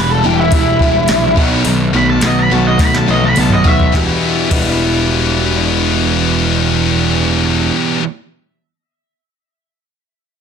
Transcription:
Already playing: picked electric bass E1, distorted electric guitar E2 B2 E3 G3, steel-string acoustic guitar E2 G3 D4
0.11 lead electric guitar A4
0.24 picked electric bass E1, distorted electric guitar E2 B2 E3 G3, steel-string acoustic guitar E4, lead electric guitar G4
0.40 lead electric guitar E4
0.52 picked electric bass E1, distorted electric guitar E2 B2 E3 G3, steel-string acoustic guitar G3, lead electric guitar E4, kick, open hi-hat
0.80 picked electric bass E1, distorted electric guitar E2 B2 E3 G3, steel-string acoustic guitar E4, kick
1.08 picked electric bass A#1, distorted electric guitar E2 B2 E3 G3, steel-string acoustic guitar D4, snare, open hi-hat
1.36 picked electric bass B1, distorted electric guitar B2 D#3 F#3 B3, steel-string acoustic guitar B2, kick
1.65 picked electric bass B1, distorted electric guitar B2 D#3 F#3, steel-string acoustic guitar B2, open hi-hat
1.93 picked electric bass B1, distorted electric guitar B2 D#3 F#3, steel-string acoustic guitar A3, lead electric guitar B5
2.10 lead electric guitar A5
2.21 picked electric bass B1, distorted electric guitar B2 D#3 F#3, steel-string acoustic guitar B3, snare, open hi-hat
2.26 lead electric guitar D#5
2.39 lead electric guitar B5
2.51 picked electric bass B1, distorted electric guitar B2 D#3 F#3, steel-string acoustic guitar F#4, lead electric guitar A5
2.67 lead electric guitar D#5
2.78 picked electric bass B1, distorted electric guitar B2 D#3 F#3, steel-string acoustic guitar A3, lead electric guitar B5, kick, snare, open hi-hat
2.95 lead electric guitar A5, snare
3.07 picked electric bass B1, distorted electric guitar B2 D#3 F#3, steel-string acoustic guitar F#4, lead electric guitar D#5, high tom
3.22 lead electric guitar B5, high tom
3.35 picked electric bass B1, distorted electric guitar B2 D#3 F#3, steel-string acoustic guitar B3, open hi-hat, mid tom
3.40 lead electric guitar A5
3.50 lead electric guitar D#5, mid tom
3.64 picked electric bass B1, distorted electric guitar B2 D#3 F#3, steel-string acoustic guitar F#4, lead electric guitar E5, floor tom
3.79 floor tom
3.92 picked electric bass E1, steel-string acoustic guitar E2 B2 E3 G3 D4, distorted electric guitar E2 B2 E3 G3 B3 E4, kick, snare
3.96 distorted electric guitar E3, steel-string acoustic guitar E4
4.49 picked electric bass E1, distorted electric guitar E2 B2 E3 G3, steel-string acoustic guitar E2 B2 E3 G3, kick, crash
4.53 distorted electric guitar B3 E4, steel-string acoustic guitar D4 E4

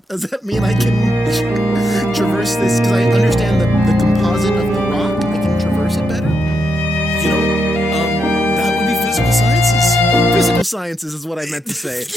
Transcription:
0.51 grand piano A#1, cello G3, violin D#5
0.78 grand piano A#2
1.01 cello A#3, grand piano A#3
1.26 grand piano D#4
1.49 cello G#3, grand piano G4, violin F5
1.72 grand piano A#4
1.95 cello G3, grand piano G4
2.17 grand piano D#4
2.39 grand piano A#3, cello A#3, violin D#5
2.62 grand piano A#2
2.83 grand piano A#3
3.05 grand piano A#2
3.29 grand piano A#1, cello G#3, violin D5
3.50 grand piano F2
3.74 grand piano G#3
3.78 violin C5
3.98 grand piano D4
4.20 cello G3, grand piano G4
4.24 violin C5
4.44 grand piano G#4
4.69 grand piano G4
4.73 violin D5
4.94 grand piano D4
5.18 cello F3, grand piano G#3
5.23 violin D5
5.44 grand piano F2
5.71 grand piano G#3
5.99 grand piano F2
6.24 grand piano D#2, cello G3, violin D#5
7.25 grand piano A#3 D#4 G4
7.76 violin F5
8.22 grand piano A#3 D#4 G4, violin G5
9.15 grand piano A#1, cello F3, violin F5
10.12 grand piano A#3 D4 F4
10.57 violin C5

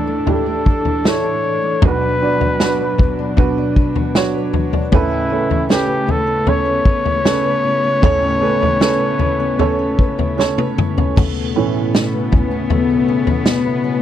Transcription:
Already playing: upright piano A1 A2 D4 E4 A4, steel-string acoustic guitar A2 E3 E4 A4, string section A2 E3 D4, flugelhorn A4
0.07 steel-string acoustic guitar A3
0.26 steel-string acoustic guitar A2, upright piano D4 E4 G4, floor tom
0.31 flugelhorn A4
0.46 steel-string acoustic guitar A3
0.65 steel-string acoustic guitar A4, kick
0.85 steel-string acoustic guitar E4, floor tom
1.04 steel-string acoustic guitar E3, upright piano D4 E4 A4, snare
1.08 flugelhorn C#5
1.24 steel-string acoustic guitar A4
1.44 steel-string acoustic guitar E4
1.62 steel-string acoustic guitar A3
1.82 upright piano B1 B2 D4 F#4 B4, steel-string acoustic guitar B2, string section B2 F#3, kick, floor tom
1.87 flugelhorn B4
2.02 steel-string acoustic guitar D4
2.22 upright piano D4 F#4 D5
2.41 steel-string acoustic guitar F#4, floor tom
2.60 steel-string acoustic guitar F#3, upright piano D4 F#4 B4, snare
2.80 steel-string acoustic guitar B4
2.98 steel-string acoustic guitar F#4, kick, floor tom
3.19 steel-string acoustic guitar D4
3.37 steel-string acoustic guitar B2, upright piano D4 F#4 B4, kick, floor tom
3.58 steel-string acoustic guitar D4
3.76 steel-string acoustic guitar B4, kick
3.96 steel-string acoustic guitar F#4, floor tom
4.15 steel-string acoustic guitar F#3, upright piano D4 F#4 C#5, snare
4.34 steel-string acoustic guitar B4
4.53 steel-string acoustic guitar F#4, floor tom
4.73 steel-string acoustic guitar D4, floor tom
4.92 upright piano A1 A2 C#4 A4 B4, string section C#3 A3 B3, steel-string acoustic guitar A3, flugelhorn E4, kick, floor tom
5.11 steel-string acoustic guitar C#4
5.30 upright piano C#4 A4 B4, steel-string acoustic guitar B4
5.50 steel-string acoustic guitar E4, floor tom
5.69 steel-string acoustic guitar C#4, upright piano C#4 A4 B4, flugelhorn G4, snare
5.87 steel-string acoustic guitar B4
6.07 steel-string acoustic guitar E4, floor tom
6.11 flugelhorn A4
6.27 steel-string acoustic guitar C#4
6.47 steel-string acoustic guitar A3, upright piano C#4 A4 C#5, flugelhorn C#5, floor tom
6.65 steel-string acoustic guitar C#4
6.85 steel-string acoustic guitar B4, kick
7.05 steel-string acoustic guitar E4, floor tom
7.25 upright piano C#4 A4 B4, steel-string acoustic guitar C#4, snare
7.44 steel-string acoustic guitar B4
7.63 steel-string acoustic guitar E4
7.84 steel-string acoustic guitar C#4
8.02 upright piano A1 A2 C#4 A4 C#5, steel-string acoustic guitar A3, kick, floor tom
8.22 steel-string acoustic guitar C#4
8.41 upright piano C#4 A4 B4, steel-string acoustic guitar B4
8.61 steel-string acoustic guitar E4, floor tom
8.81 upright piano C#4 A4 B4, snare
9.01 steel-string acoustic guitar B4
9.19 steel-string acoustic guitar E4, floor tom
9.40 steel-string acoustic guitar C#4
9.59 steel-string acoustic guitar A3, upright piano C#4 A4 C#5, floor tom
9.79 steel-string acoustic guitar C#4
9.99 steel-string acoustic guitar B4, kick
10.18 steel-string acoustic guitar E4, floor tom
10.37 upright piano C#4 A4 C#5, steel-string acoustic guitar C#4, snare
10.58 steel-string acoustic guitar B4, high tom
10.78 steel-string acoustic guitar E4, mid tom
10.97 steel-string acoustic guitar C#4, floor tom
11.16 cello section B2 B3, string section C#3 A3 B3, steel-string acoustic guitar A3, kick, floor tom, crash
11.36 steel-string acoustic guitar E4
11.55 upright piano A2 E3 C#4, steel-string acoustic guitar C#4
11.74 steel-string acoustic guitar E4
11.94 steel-string acoustic guitar C#4, snare
12.13 steel-string acoustic guitar B4
12.32 steel-string acoustic guitar C#4, kick, floor tom
12.51 steel-string acoustic guitar E4
12.70 steel-string acoustic guitar A3, floor tom
12.90 steel-string acoustic guitar E4
13.08 steel-string acoustic guitar C#4
13.27 steel-string acoustic guitar E4, floor tom
13.46 steel-string acoustic guitar C#4, snare
13.65 steel-string acoustic guitar B4
13.84 steel-string acoustic guitar C#4

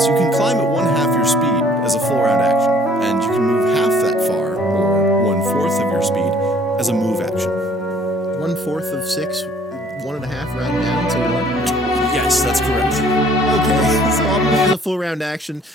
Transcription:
Already playing: harp C#3 A#3, bassoon A#3, clarinet C#4, flute E5
0.32 bassoon C#4, harp E4 F#4, flute E5
0.76 harp B2, clarinet B3, bassoon E4, flute D5
1.18 harp B3, flute D5
1.60 harp D4 F#4, bassoon D4, flute D5
2.01 harp A#2, clarinet A#3, bassoon C#4, flute E5
2.43 harp C#4, flute E5
2.86 bassoon E4, harp E4 F#4, flute E5
3.28 harp A2, clarinet A3, bassoon F#4, flute D#5
3.71 harp B3, flute D#5
4.14 bassoon F#3, harp D#4 F#4, flute D#5
4.56 harp G2, bassoon G3, clarinet G3, flute E5
5.01 harp B3, flute E5
5.45 bassoon B3, harp E4 B4, flute E5
5.91 harp G#2, clarinet G#3, bassoon C#4, flute B4
6.36 harp C#4, flute B4
6.83 bassoon F3, harp F4 B4, flute B4
7.30 harp F#2, bassoon F#3, clarinet F#4, flute A#4
7.79 harp C#4, flute A#4
8.26 flute A#4, harp A#4
8.73 clarinet F#4, flute C#5, harp F#5
9.21 harp C#5, flute D5
9.71 harp A#4, flute E5
10.16 double bass section B1, cello section B2, harp B2, viola section B3 B4, violin section D5
10.64 harp B3, violin section D4
11.09 harp D4, violin section E4
11.54 double bass section C#2, cello section C#3, viola section F#4, violin section F#4 F#5, harp B4
12.02 harp D4
12.45 harp B3, violin section G4
12.90 double bass section D2, cello section D3, harp D3, viola section A3 A4, violin section F#4 F#5
13.38 harp C4
13.81 harp D4, violin section E4
14.25 violin section F#4 D5, viola section A4, harp C5

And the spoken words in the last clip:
So you can climb at one half your speed as a full round action, and you can move half that far or one fourth of your speed as a move action. One fourth of six, one and a half round down, so one. Yes, that's correct. okay, so I'm gonna use a full round action.